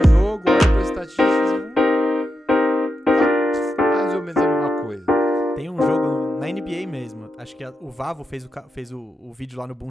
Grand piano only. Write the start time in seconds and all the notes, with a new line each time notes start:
Already playing: C4 D#4 F4 A#4
0.47 C4 D#4 F4 A#4
1.19 C4 D#4 G4 A#4
1.76 C4 D#4 G4 A#4
2.49 C4 D#4 G4 A#4
3.06 C4 D#4 G4 A#4
3.21 D4 F4 G4 A#4
3.78 D4 F4 G4 A4
4.36 D4 F4 G4 A4
5.08 D4 F4 G4 A#4
5.78 C4 D#4 G4
5.82 A#4